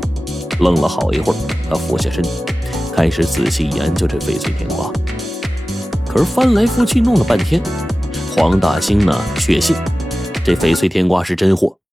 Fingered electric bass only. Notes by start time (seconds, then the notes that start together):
0.27 D2
0.66 A1
0.77 E2
1.01 E2
1.15 A2
1.39 D2
1.64 E2
1.99 B1
2.24 B1
2.62 B2
2.73 A1
2.98 A1
3.11 C#2
3.36 G2
3.60 D2
3.96 D2
4.21 D2
4.59 A1
4.70 E2
4.95 E2
5.08 A2
5.68 G2
5.93 B1
6.18 B1
6.56 B2
6.67 A1
6.91 A1
7.05 C#2
7.29 G2
7.54 D2
7.90 D2
8.14 D2
8.52 A1
8.63 E2
8.88 E2
9.02 A2
9.26 D2
9.51 E2
9.86 B1
10.11 B1
10.49 B2
10.60 A1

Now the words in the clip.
愣了好一会儿，他俯下身，开始仔细研究这翡翠甜瓜。可是翻来覆去弄了半天，黄大兴呢确信这翡翠甜瓜是真货。